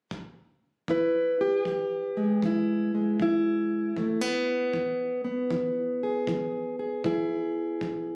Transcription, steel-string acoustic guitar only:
0.89 1.61 E3 medium
0.89 1.41 E4 soft
0.89 4.00 B4 soft
1.41 1.66 G4 medium
1.65 2.37 E3 medium
1.65 2.44 G4 medium
2.17 2.94 G#3 soft
2.43 3.15 E3 medium
2.43 3.21 E4 medium
2.95 3.97 G#3 soft
3.20 3.92 E3 medium
3.20 6.29 E4 medium
3.97 4.69 E3 medium
3.97 4.21 A3 medium
4.21 5.23 B3 soft
4.74 5.46 E3 medium
5.24 8.15 B3 soft
5.51 6.23 E3 medium
6.03 6.79 G#4 soft
6.28 7.00 E3 medium
6.79 7.06 G#4 soft
7.05 7.76 E3 medium
7.05 8.15 E4 medium
7.05 8.15 G#4 medium
7.82 8.15 E3 medium

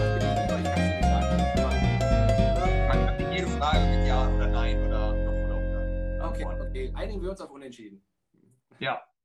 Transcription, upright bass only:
0.00 0.36 G#1 medium
0.45 0.90 F2 medium
1.01 1.45 C2 medium
1.55 1.77 C2 medium
1.82 2.06 A#1 medium
2.11 2.34 G#1 medium
2.38 2.61 G1 medium
2.65 3.09 F#1 medium
3.19 3.63 C#2 medium
3.73 7.26 F1 medium

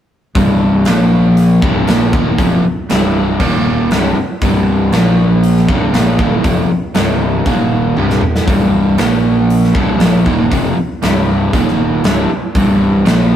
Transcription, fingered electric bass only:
0.35 0.83 C1 loud
0.86 1.58 A#1 medium
1.62 1.86 C1 medium
1.87 2.11 A#1 medium
2.13 2.37 D#1 medium
2.38 2.62 F1 medium
2.65 muted fingered electric bass stroke soft
2.91 3.38 C1 medium
3.40 3.87 D#1 medium
3.92 4.15 C1 medium
4.17 muted fingered electric bass stroke soft
4.42 4.89 C1 medium
4.92 5.65 A#1 medium
5.69 5.93 C1 medium
5.94 6.18 A#1 medium
6.19 6.43 D#1 medium
6.44 6.69 F1 medium
6.69 muted fingered electric bass stroke soft
6.95 7.43 C1 medium
7.46 7.94 D#1 medium
7.97 8.21 C1 medium
8.23 muted fingered electric bass stroke soft
8.48 8.95 C1 medium
8.99 9.71 A#1 medium
9.75 9.99 C1 medium
10.00 10.24 A#1 medium
10.26 10.50 D#1 medium
10.52 10.75 F1 loud
10.77 muted fingered electric bass stroke soft
11.02 11.50 C1 medium
11.53 12.00 D#1 medium
12.05 12.28 C1 medium
12.31 muted fingered electric bass stroke soft
12.55 13.02 C1 medium
13.06 13.36 A#1 medium

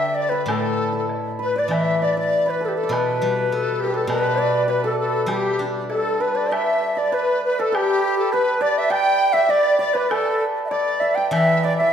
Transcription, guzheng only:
0.00 1.08 D3 medium
0.46 2.31 A2 medium
1.68 3.50 E3 soft
2.89 4.06 B2 medium
3.22 4.39 G3 medium
3.52 4.70 B3 soft
4.07 5.89 B2 medium
5.26 7.13 G3 medium
5.59 6.83 D4 medium
11.31 11.92 E3 medium

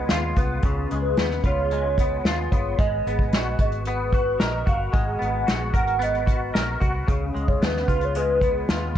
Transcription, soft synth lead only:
0.00 0.34 B4 medium
1.02 1.43 B4 medium
1.46 2.26 C#5 medium
2.25 2.53 B4 medium
2.51 2.78 C#5 medium
2.79 3.55 D#5 loud
3.61 3.72 D#5 medium
3.86 4.43 B4 loud
4.41 4.67 D#5 loud
4.69 4.80 F5 medium
4.94 5.70 F#5 loud
5.76 6.04 F#5 loud
6.03 6.55 D#5 loud
7.48 7.66 C#5 loud
7.65 8.06 B4 loud
8.05 8.18 C#5 loud
8.17 8.96 B4 loud

